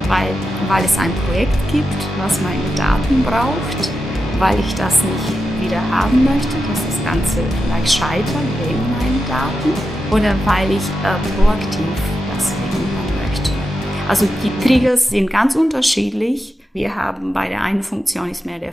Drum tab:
CC |x-x-x-x-x-x-x-x-|x-x-x-x-x-x-x-x-|x-x-x-x-x-x-x-x-|x-x-x-x-x-x-x-x-|
SD |----o-------o---|---oo-------o---|----o-------o---|---oo-------o---|
FT |----------------|----------------|----------------|----------------|
BD |o-----ooo-------|o-----ooo-------|o-----ooo-------|o-----ooo-------|

CC |x-x-x-x-x-x-x---|
SD |---oo-------o-o-|
FT |---------------o|
BD |o-----ooo-------|